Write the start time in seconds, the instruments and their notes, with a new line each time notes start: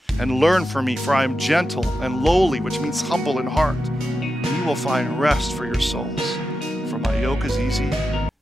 0.08 clean electric guitar G#2, ambient pad D#3 G#3 A#3 B3 F#4, kick, closed hi-hat
0.53 clean electric guitar F#4, closed hi-hat
0.96 clean electric guitar A#4, closed hi-hat
1.40 clean electric guitar F#4, closed hi-hat
1.83 clean electric guitar A#4, kick, closed hi-hat
2.26 clean electric guitar F#4, kick, closed hi-hat
2.70 clean electric guitar A#4, closed hi-hat
3.13 clean electric guitar F#4, closed hi-hat
3.57 clean electric guitar B2, ambient pad F#3, kick, closed hi-hat
4.00 clean electric guitar C#4, closed hi-hat
4.22 clean electric guitar D#4
4.44 clean electric guitar A#4, snare, closed hi-hat
4.87 clean electric guitar D#4, closed hi-hat
5.31 clean electric guitar A#4, kick, closed hi-hat
5.74 clean electric guitar D#4, kick, closed hi-hat
6.18 clean electric guitar A#4, felt piano A#4, snare, closed hi-hat
6.61 clean electric guitar D#4, closed hi-hat
7.04 analog synth bass G#1, clean electric guitar G#2, ambient pad D#3 G#3 B3 F#4, felt piano C#5, kick, crash
7.26 clean electric guitar B3
7.48 analog synth bass G#1, felt piano B4, closed hi-hat
7.70 clean electric guitar F#4
7.92 analog synth bass G#1, clean electric guitar B3, felt piano D#5, snare, closed hi-hat
8.13 clean electric guitar A#4